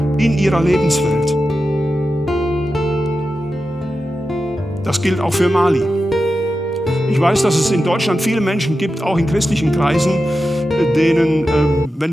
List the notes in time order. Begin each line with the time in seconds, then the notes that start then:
Already playing: D2 D3
0.45 C4
0.74 A4
1.50 G4
2.27 D2 F4
2.75 A4
3.52 C4
3.81 A3
4.30 F4
4.57 G2
5.05 F4
5.34 G4
5.81 G3
6.12 A#4
6.87 C3 A4
7.36 G4
7.65 A3
8.40 A3
8.89 E4
9.17 D2
9.67 F4
9.94 C5
10.42 F4
10.71 A#4
11.47 D2 A4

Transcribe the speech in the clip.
in ihrer Lebenswelt. Das gilt auch für Mali. Ich weiß, dass es in Deutschland viele Menschen gibt, auch in christlichen Kreisen, denen, äh, wenn